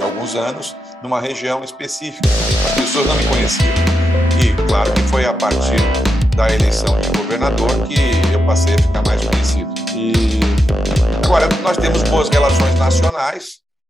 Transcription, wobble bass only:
0, 0, Header, 1, 2, 480
1, 0, Start_track
1, 0, Key_signature, 0, "minor"
1, 0, Tempo, 545455
1, 46, Time_signature, 4, 2, 24, 8
1, 11528, End_track
2, 0, Start_track
2, 0, Title_t, "Wobble bass"
2, 0, Program_c, 0, 39
2, 1967, Note_on_c, 0, 33, 97
2, 2431, Note_off_c, 0, 33, 0
2, 2685, Note_on_c, 0, 33, 98
2, 3046, Note_off_c, 0, 33, 0
2, 4126, Note_on_c, 0, 33, 97
2, 4350, Note_off_c, 0, 33, 0
2, 4845, Note_on_c, 0, 36, 97
2, 5310, Note_off_c, 0, 36, 0
2, 5806, Note_on_c, 0, 33, 100
2, 6270, Note_off_c, 0, 33, 0
2, 6527, Note_on_c, 0, 33, 99
2, 6887, Note_off_c, 0, 33, 0
2, 7966, Note_on_c, 0, 33, 97
2, 8190, Note_off_c, 0, 33, 0
2, 9405, Note_on_c, 0, 31, 97
2, 9630, Note_off_c, 0, 31, 0
2, 9645, Note_on_c, 0, 33, 97
2, 9971, Note_off_c, 0, 33, 0
2, 9971, Note_on_c, 0, 32, 97
2, 10110, Note_off_c, 0, 32, 0
2, 10367, Note_on_c, 0, 33, 95
2, 10727, Note_off_c, 0, 33, 0
2, 11528, End_track
0, 0, End_of_file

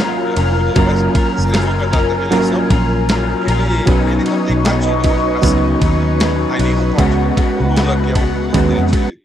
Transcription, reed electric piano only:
0, 0, Header, 1, 2, 480
1, 0, Start_track
1, 0, Key_signature, 6, "major"
1, 0, Tempo, 778210
1, 469, Time_signature, 4, 2, 24, 8
1, 5617, End_track
2, 0, Start_track
2, 0, Title_t, "Reed electric piano"
2, 0, Program_c, 0, 4
2, 0, Control_c, 0, 64, 127
2, 0, Note_on_c, 0, 54, 92
2, 0, Note_on_c, 0, 58, 82
2, 0, Note_on_c, 0, 61, 85
2, 0, Note_on_c, 0, 65, 88
2, 0, Note_on_c, 0, 70, 102
2, 329, Note_off_c, 0, 54, 0
2, 331, Note_off_c, 0, 58, 0
2, 332, Note_off_c, 0, 61, 0
2, 334, Note_off_c, 0, 65, 0
2, 337, Note_off_c, 0, 70, 0
2, 466, Note_on_c, 0, 54, 92
2, 470, Note_on_c, 0, 58, 80
2, 474, Note_on_c, 0, 61, 80
2, 476, Note_on_c, 0, 65, 82
2, 481, Note_on_c, 0, 70, 96
2, 1291, Note_off_c, 0, 54, 0
2, 1293, Note_off_c, 0, 58, 0
2, 1295, Note_off_c, 0, 61, 0
2, 1296, Note_off_c, 0, 65, 0
2, 1299, Note_off_c, 0, 70, 0
2, 1423, Note_on_c, 0, 54, 100
2, 1427, Note_on_c, 0, 58, 85
2, 1431, Note_on_c, 0, 61, 89
2, 1434, Note_on_c, 0, 65, 86
2, 1437, Note_on_c, 0, 70, 106
2, 2249, Note_off_c, 0, 54, 0
2, 2251, Note_off_c, 0, 58, 0
2, 2253, Note_off_c, 0, 61, 0
2, 2254, Note_off_c, 0, 65, 0
2, 2256, Note_off_c, 0, 70, 0
2, 2381, Note_on_c, 0, 54, 91
2, 2385, Note_on_c, 0, 59, 85
2, 2389, Note_on_c, 0, 61, 77
2, 2393, Note_on_c, 0, 63, 82
2, 2395, Control_c, 0, 64, 0
2, 2395, Note_on_c, 0, 71, 101
2, 2512, Control_c, 0, 64, 127
2, 3208, Note_off_c, 0, 54, 0
2, 3209, Note_off_c, 0, 59, 0
2, 3211, Note_off_c, 0, 61, 0
2, 3213, Note_off_c, 0, 63, 0
2, 3215, Note_off_c, 0, 71, 0
2, 3343, Note_on_c, 0, 54, 99
2, 3347, Note_on_c, 0, 59, 88
2, 3351, Note_on_c, 0, 61, 93
2, 3356, Note_on_c, 0, 63, 87
2, 3357, Note_on_c, 0, 71, 100
2, 4168, Note_off_c, 0, 54, 0
2, 4170, Note_off_c, 0, 59, 0
2, 4172, Note_off_c, 0, 61, 0
2, 4175, Note_off_c, 0, 63, 0
2, 4175, Note_off_c, 0, 71, 0
2, 4303, Note_on_c, 0, 56, 92
2, 4306, Note_on_c, 0, 59, 86
2, 4311, Note_on_c, 0, 61, 87
2, 4314, Note_on_c, 0, 66, 81
2, 4316, Control_c, 0, 64, 0
2, 4317, Note_on_c, 0, 71, 96
2, 4434, Control_c, 0, 64, 127
2, 5128, Note_off_c, 0, 56, 0
2, 5129, Note_off_c, 0, 59, 0
2, 5132, Note_off_c, 0, 61, 0
2, 5134, Note_off_c, 0, 66, 0
2, 5135, Note_off_c, 0, 71, 0
2, 5259, Note_on_c, 0, 56, 94
2, 5263, Note_on_c, 0, 59, 83
2, 5267, Note_on_c, 0, 61, 83
2, 5271, Note_on_c, 0, 66, 86
2, 5274, Note_on_c, 0, 71, 104
2, 5617, Note_off_c, 0, 56, 0
2, 5617, Note_off_c, 0, 59, 0
2, 5617, Note_off_c, 0, 61, 0
2, 5617, Note_off_c, 0, 66, 0
2, 5617, Note_off_c, 0, 71, 0
2, 5617, End_track
0, 0, End_of_file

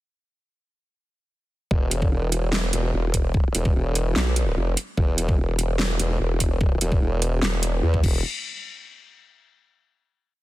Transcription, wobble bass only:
0, 0, Header, 1, 2, 480
1, 0, Start_track
1, 0, Tempo, 408163
1, 2010, Time_signature, 4, 2, 24, 8
1, 12256, End_track
2, 0, Start_track
2, 0, Title_t, "Wobble bass"
2, 0, Program_c, 0, 39
2, 2010, Note_on_c, 0, 28, 100
2, 2472, Note_off_c, 0, 28, 0
2, 2490, Note_on_c, 0, 28, 101
2, 3192, Note_off_c, 0, 28, 0
2, 3210, Note_on_c, 0, 28, 98
2, 3432, Note_off_c, 0, 28, 0
2, 3451, Note_on_c, 0, 28, 98
2, 4152, Note_off_c, 0, 28, 0
2, 4170, Note_on_c, 0, 28, 96
2, 4392, Note_off_c, 0, 28, 0
2, 4410, Note_on_c, 0, 28, 96
2, 4872, Note_off_c, 0, 28, 0
2, 4890, Note_on_c, 0, 35, 98
2, 5352, Note_off_c, 0, 35, 0
2, 5370, Note_on_c, 0, 29, 98
2, 5592, Note_off_c, 0, 29, 0
2, 5851, Note_on_c, 0, 28, 99
2, 6312, Note_off_c, 0, 28, 0
2, 6331, Note_on_c, 0, 28, 101
2, 7032, Note_off_c, 0, 28, 0
2, 7050, Note_on_c, 0, 28, 102
2, 7271, Note_off_c, 0, 28, 0
2, 7290, Note_on_c, 0, 28, 101
2, 7992, Note_off_c, 0, 28, 0
2, 8009, Note_on_c, 0, 28, 100
2, 8231, Note_off_c, 0, 28, 0
2, 8249, Note_on_c, 0, 28, 100
2, 8711, Note_off_c, 0, 28, 0
2, 8729, Note_on_c, 0, 28, 97
2, 9191, Note_off_c, 0, 28, 0
2, 9209, Note_on_c, 0, 40, 99
2, 9443, Note_off_c, 0, 40, 0
2, 9450, Note_on_c, 0, 28, 95
2, 9673, Note_off_c, 0, 28, 0
2, 12256, End_track
0, 0, End_of_file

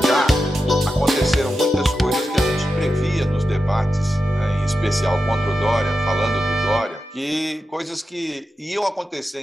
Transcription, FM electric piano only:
0, 0, Header, 1, 2, 480
1, 0, Start_track
1, 0, Key_signature, 1, "major"
1, 0, Tempo, 521739
1, 508, Time_signature, 4, 2, 24, 8
1, 8361, End_track
2, 0, Start_track
2, 0, Title_t, "FM electric piano"
2, 0, Program_c, 0, 5
2, 0, Control_c, 0, 64, 127
2, 0, Note_on_c, 0, 62, 84
2, 0, Note_on_c, 0, 66, 82
2, 0, Note_on_c, 0, 67, 79
2, 0, Note_on_c, 0, 71, 108
2, 27, Note_off_c, 0, 62, 0
2, 27, Note_on_c, 0, 62, 80
2, 29, Note_off_c, 0, 66, 0
2, 29, Note_on_c, 0, 66, 77
2, 32, Note_off_c, 0, 67, 0
2, 32, Note_on_c, 0, 67, 76
2, 36, Note_off_c, 0, 71, 0
2, 36, Note_on_c, 0, 71, 103
2, 253, Note_off_c, 0, 62, 0
2, 253, Note_off_c, 0, 66, 0
2, 263, Note_off_c, 0, 71, 0
2, 264, Note_on_c, 0, 62, 86
2, 264, Note_on_c, 0, 66, 88
2, 268, Note_on_c, 0, 69, 97
2, 269, Note_off_c, 0, 67, 0
2, 274, Note_on_c, 0, 71, 104
2, 278, Control_c, 0, 64, 0
2, 458, Control_c, 0, 64, 127
2, 557, Note_off_c, 0, 62, 0
2, 558, Note_off_c, 0, 66, 0
2, 560, Note_off_c, 0, 69, 0
2, 563, Note_off_c, 0, 71, 0
2, 626, Note_on_c, 0, 62, 91
2, 635, Note_on_c, 0, 66, 86
2, 637, Note_on_c, 0, 69, 88
2, 641, Note_on_c, 0, 71, 115
2, 1151, Note_off_c, 0, 62, 0
2, 1155, Note_off_c, 0, 66, 0
2, 1156, Note_off_c, 0, 69, 0
2, 1158, Note_off_c, 0, 71, 0
2, 1461, Note_on_c, 0, 62, 85
2, 1466, Note_on_c, 0, 66, 73
2, 1469, Note_on_c, 0, 69, 87
2, 1476, Note_on_c, 0, 71, 104
2, 1715, Note_on_c, 0, 83, 69
2, 1935, Note_off_c, 0, 83, 0
2, 1951, Note_on_c, 0, 79, 70
2, 2071, Note_off_c, 0, 62, 0
2, 2073, Note_off_c, 0, 66, 0
2, 2075, Note_off_c, 0, 69, 0
2, 2078, Note_off_c, 0, 71, 0
2, 2162, Note_on_c, 0, 62, 74
2, 2172, Note_off_c, 0, 79, 0
2, 2176, Note_on_c, 0, 66, 75
2, 2192, Note_on_c, 0, 69, 74
2, 2201, Control_c, 0, 64, 0
2, 2206, Note_on_c, 0, 71, 88
2, 2292, Control_c, 0, 64, 127
2, 2441, Control_c, 0, 64, 0
2, 2616, Control_c, 0, 64, 127
2, 6197, Note_off_c, 0, 62, 0
2, 6210, Note_off_c, 0, 66, 0
2, 6227, Note_off_c, 0, 69, 0
2, 6241, Note_off_c, 0, 71, 0
2, 8361, End_track
0, 0, End_of_file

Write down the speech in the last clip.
cá, aconteceram muitas coisas que a gente previa nos debates, né, em especial contra o Dória, falando do Dória, que coisas que iam acontecer